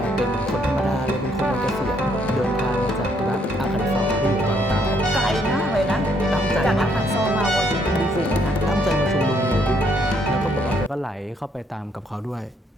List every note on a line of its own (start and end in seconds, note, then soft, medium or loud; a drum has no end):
0.00 0.58 G1 medium
0.00 0.28 G3 medium
0.00 0.18 A3 medium
0.00 0.28 G4 medium
0.00 0.28 G5 medium
0.00 high bongo soft
0.00 short guiro medium
0.18 0.51 B3 medium
0.18 high bongo medium
0.18 high conga soft
0.18 high timbale medium
0.18 long guiro medium
0.18 claves medium
0.33 0.58 B3 medium
0.33 0.58 B4 medium
0.33 0.58 D5 medium
0.33 high bongo soft
0.33 high conga soft
0.33 high timbale medium
0.48 0.94 D4 medium
0.48 high bongo medium
0.48 high conga loud
0.48 high timbale medium
0.48 short guiro medium
0.63 1.05 D2 medium
0.63 0.76 C4 medium
0.63 0.76 C5 medium
0.63 0.76 D5 medium
0.63 high timbale medium
0.63 short guiro medium
0.63 claves medium
0.78 0.91 G3 medium
0.78 0.91 G4 medium
0.78 0.91 G5 medium
0.78 high bongo medium
0.78 high conga soft
0.78 long guiro medium
0.93 1.18 C4 medium
0.93 1.19 C5 medium
0.93 1.19 D5 medium
0.93 high bongo soft
0.93 high conga soft
1.08 1.78 G1 medium
1.08 high bongo medium
1.08 low bongo medium
1.08 high conga medium
1.08 high timbale loud
1.08 low timbale medium
1.08 short guiro medium
1.08 claves medium
1.24 1.36 G3 medium
1.24 1.36 G4 medium
1.24 1.37 G5 medium
1.24 high bongo soft
1.24 short guiro medium
1.39 1.64 G3 medium
1.39 1.55 D4 loud
1.39 1.64 G4 medium
1.39 1.64 G5 medium
1.39 high bongo medium
1.39 high conga soft
1.39 high timbale medium
1.39 long guiro medium
1.54 1.69 B3 loud
1.54 high bongo soft
1.54 high conga soft
1.68 1.83 A3 medium
1.68 1.93 B3 medium
1.68 1.94 B4 medium
1.68 1.94 D5 medium
1.68 high bongo medium
1.68 high conga loud
1.68 high timbale medium
1.68 short guiro medium
1.68 claves medium
1.84 2.26 A1 medium
1.84 1.97 B3 loud
1.84 high conga soft
1.84 short guiro medium
1.98 2.11 G3 medium
1.98 2.15 C4 loud
1.98 2.12 G4 medium
1.98 2.12 G5 medium
1.98 high bongo medium
1.98 high conga soft
1.98 low conga medium
1.98 high timbale medium
1.98 long guiro medium
1.98 claves medium
2.14 2.45 A3 medium
2.14 2.39 C4 medium
2.14 2.39 C5 medium
2.14 2.39 E5 medium
2.14 high bongo soft
2.14 high conga soft
2.29 2.99 G1 loud
2.29 high bongo medium
2.29 low bongo medium
2.29 high conga medium
2.29 high timbale medium
2.29 low timbale medium
2.29 short guiro medium
2.43 2.69 G3 medium
2.43 2.91 B3 loud
2.43 2.69 G4 medium
2.43 2.69 G5 medium
2.43 high bongo soft
2.43 high conga medium
2.43 short guiro medium
2.59 high bongo medium
2.59 high conga soft
2.59 high timbale medium
2.59 long guiro medium
2.59 claves medium
2.74 2.99 B3 medium
2.74 2.99 B4 medium
2.74 2.99 D5 medium
2.74 high bongo soft
2.74 high conga soft
2.74 high timbale medium
2.89 3.06 A3 medium
2.89 high bongo medium
2.89 high conga loud
2.89 high timbale medium
2.89 short guiro medium
3.04 3.46 D2 medium
3.04 3.50 G3 medium
3.04 3.17 C4 medium
3.04 3.17 C5 medium
3.04 3.17 D5 medium
3.04 high timbale loud
3.04 short guiro medium
3.04 claves medium
3.19 3.32 G3 medium
3.19 3.32 G4 medium
3.19 3.33 G5 medium
3.19 high bongo medium
3.19 high conga soft
3.19 long guiro medium
3.34 3.59 C4 medium
3.34 3.60 C5 medium
3.34 3.60 D5 medium
3.34 high bongo loud
3.34 high conga soft
3.44 low bongo loud
3.49 4.19 G1 loud
3.49 high conga medium
3.49 high timbale medium
3.49 short guiro medium
3.49 claves medium
3.54 low bongo medium
3.64 3.77 G3 medium
3.64 3.77 G4 medium
3.64 3.77 G5 medium
3.64 low bongo loud
3.64 short guiro medium
3.79 4.04 G3 medium
3.79 4.37 F#4 medium
3.79 4.05 B4 medium
3.79 4.37 B4 medium
3.79 4.37 D5 loud
3.79 4.05 F#5 medium
3.79 cowbell loud
3.79 high conga soft
3.79 low agogo medium
3.79 long guiro medium
3.95 high conga soft
3.95 low agogo medium
4.09 4.22 B3 medium
4.09 4.22 B4 medium
4.09 4.23 D5 medium
4.09 cowbell medium
4.09 high conga loud
4.09 low agogo loud
4.09 short guiro medium
4.09 claves medium
4.24 4.67 A1 loud
4.24 4.49 G3 loud
4.24 4.50 G4 medium
4.24 4.50 G5 loud
4.24 cowbell medium
4.24 high conga soft
4.24 short guiro medium
4.39 4.97 G4 medium
4.39 4.97 C5 medium
4.39 5.01 E5 loud
4.39 cowbell medium
4.39 high conga soft
4.39 low conga medium
4.39 low agogo loud
4.39 long guiro medium
4.39 claves medium
4.55 4.80 C4 medium
4.55 4.80 C5 medium
4.55 4.80 E5 medium
4.55 high conga soft
4.69 5.39 G1 loud
4.69 cowbell medium
4.69 high conga medium
4.69 low agogo loud
4.69 short guiro medium
4.85 5.10 G3 medium
4.85 5.10 G4 medium
4.85 5.10 G5 loud
4.85 cowbell medium
4.85 high conga medium
4.85 short guiro medium
4.99 5.57 B4 loud
4.99 5.46 D5 medium
4.99 5.29 F#5 loud
4.99 cowbell loud
4.99 high conga soft
4.99 low agogo loud
4.99 long guiro medium
4.99 claves medium
5.15 5.40 B3 medium
5.15 5.40 B4 medium
5.15 5.40 D5 medium
5.15 high conga soft
5.15 low agogo medium
5.29 5.39 G5 loud
5.29 cowbell medium
5.29 high conga loud
5.29 short guiro medium
5.45 5.73 D2 loud
5.45 5.70 G3 loud
5.45 5.70 G4 loud
5.45 6.02 G4 medium
5.45 6.02 A4 medium
5.45 5.88 D5 medium
5.45 5.70 G5 loud
5.45 low agogo loud
5.45 short guiro medium
5.45 claves medium
5.59 cowbell medium
5.59 high conga soft
5.59 low agogo medium
5.59 long guiro medium
5.75 5.89 A1 medium
5.75 6.00 C4 medium
5.75 6.00 C5 medium
5.75 6.01 D5 medium
5.75 high conga soft
5.90 6.60 G1 loud
5.90 cowbell medium
5.90 high conga medium
5.90 low agogo loud
5.90 short guiro medium
5.90 claves medium
6.05 6.18 B3 medium
6.05 6.18 B4 medium
6.05 6.18 D5 medium
6.05 cowbell medium
6.05 high conga medium
6.05 low agogo medium
6.05 short guiro medium
6.20 6.45 G3 medium
6.20 6.78 F#4 medium
6.20 6.45 B4 medium
6.20 6.77 B4 medium
6.20 6.77 D5 loud
6.20 6.45 F#5 loud
6.20 cowbell loud
6.20 high conga soft
6.20 low agogo medium
6.20 long guiro medium
6.35 high conga soft
6.35 low agogo medium
6.50 6.63 B3 medium
6.50 6.63 B4 medium
6.50 6.63 D5 medium
6.50 cowbell medium
6.50 high conga loud
6.50 low agogo loud
6.50 short guiro medium
6.50 claves medium
6.65 7.07 A1 loud
6.65 6.90 G3 loud
6.65 6.90 G4 medium
6.65 6.91 G5 medium
6.65 cowbell medium
6.65 high conga soft
6.65 short guiro medium
6.80 7.38 G4 medium
6.80 7.38 C5 medium
6.80 7.42 E5 loud
6.80 cowbell loud
6.80 high conga soft
6.80 low conga medium
6.80 low agogo loud
6.80 long guiro medium
6.80 claves medium
6.96 7.20 C4 medium
6.96 7.20 C5 medium
6.96 7.20 E5 medium
6.96 high conga soft
6.96 low conga medium
7.10 7.80 G1 medium
7.10 cowbell medium
7.10 high conga loud
7.10 low agogo medium
7.10 short guiro medium
7.25 7.50 G3 medium
7.25 7.50 G4 medium
7.25 7.51 G5 medium
7.25 cowbell medium
7.25 short guiro medium
7.40 7.98 B4 medium
7.40 7.86 D5 loud
7.40 7.70 F#5 loud
7.40 cowbell loud
7.40 high conga soft
7.40 low agogo loud
7.40 long guiro medium
7.40 claves medium
7.55 7.80 B3 medium
7.55 7.81 B4 medium
7.55 7.81 D5 medium
7.55 high conga soft
7.55 low agogo medium
7.71 7.79 E5 loud
7.71 cowbell medium
7.71 high conga loud
7.71 short guiro medium
7.86 8.14 D2 loud
7.86 8.11 G3 medium
7.86 8.11 G4 loud
7.86 8.43 G4 medium
7.86 8.43 A4 medium
7.86 8.29 D5 medium
7.86 8.11 G5 medium
7.86 high bongo medium
7.86 low agogo loud
7.86 short guiro medium
7.86 claves medium
7.95 high bongo loud
8.01 cowbell loud
8.01 high conga soft
8.01 low agogo loud
8.01 long guiro medium
8.15 8.30 A1 medium
8.15 8.41 C4 medium
8.15 8.41 C5 medium
8.15 8.41 D5 medium
8.15 low bongo medium
8.15 high conga soft
8.25 low bongo loud
8.31 9.01 G1 loud
8.31 cowbell medium
8.31 high conga loud
8.31 low timbale medium
8.31 low agogo loud
8.31 short guiro medium
8.31 claves medium
8.36 low bongo loud
8.46 8.59 B3 medium
8.46 8.59 B4 medium
8.46 8.59 D5 medium
8.46 cowbell medium
8.46 high conga medium
8.46 low agogo medium
8.46 short guiro medium
8.56 low bongo loud
8.61 8.86 G3 medium
8.61 9.18 F#4 medium
8.61 8.86 B4 medium
8.61 9.18 B4 medium
8.61 9.18 D5 loud
8.61 8.87 F#5 medium
8.61 cowbell loud
8.61 high conga soft
8.61 low agogo medium
8.61 long guiro medium
8.76 high conga soft
8.76 low agogo medium
8.91 9.03 B3 medium
8.91 9.04 B4 medium
8.91 9.04 D5 medium
8.91 cowbell medium
8.91 high conga loud
8.91 low agogo loud
8.91 short guiro medium
8.91 claves medium
9.06 9.48 A1 loud
9.06 9.30 G3 medium
9.06 9.31 G4 medium
9.06 9.31 G5 loud
9.06 cowbell medium
9.06 high conga soft
9.06 short guiro medium
9.21 9.78 G4 medium
9.21 9.79 C5 medium
9.21 9.82 E5 loud
9.21 cowbell medium
9.21 high conga soft
9.21 low conga medium
9.21 low agogo loud
9.21 long guiro medium
9.21 claves medium
9.36 9.61 C4 medium
9.36 9.61 C5 medium
9.36 9.61 E5 medium
9.36 high conga soft
9.51 10.21 G1 loud
9.51 cowbell medium
9.51 high conga medium
9.51 low agogo medium
9.51 short guiro medium
9.66 9.91 G3 medium
9.66 9.91 G4 medium
9.66 9.91 G5 medium
9.66 cowbell medium
9.66 short guiro medium
9.81 10.38 B4 medium
9.81 10.25 D5 medium
9.81 10.11 F#5 loud
9.81 cowbell loud
9.81 high conga soft
9.81 low agogo loud
9.81 long guiro medium
9.81 claves medium
9.96 10.21 B3 medium
9.96 10.21 B4 medium
9.96 10.21 D5 medium
9.96 high conga soft
9.96 low agogo medium
10.11 10.26 G5 loud
10.11 cowbell medium
10.11 high conga loud
10.11 short guiro medium
10.26 10.68 D2 medium
10.26 10.51 G3 medium
10.26 10.52 G4 medium
10.26 10.83 G4 medium
10.26 10.83 A4 medium
10.26 10.72 D5 medium
10.26 10.52 G5 loud
10.26 low agogo loud
10.26 short guiro medium
10.26 claves medium
10.41 cowbell medium
10.41 high conga soft
10.41 low agogo medium
10.41 long guiro medium
10.57 10.81 C4 medium
10.57 10.81 C5 medium
10.57 10.81 D5 medium
10.57 high conga soft
10.71 10.86 G1 loud
10.71 cowbell medium
10.71 high conga medium
10.71 low timbale medium
10.71 low agogo loud
10.71 short guiro medium
10.71 claves medium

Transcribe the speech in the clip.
เป็นคนธรรมดาเลยเป็นคนวัยเกษียณเดินทางมาจากรัฐอาคันซอที่อยู่ตอนใต้ ไกลมากเลยนะใช่ตั้งใจจากมาอาคันซอมาวอชิงตันดีซีเนี่ยนะตั้งใจมาชุมนุมเลยพี่นาแล้วก็บอกว่าแกก็ไหลเข้าไปตามกับเขาด้วย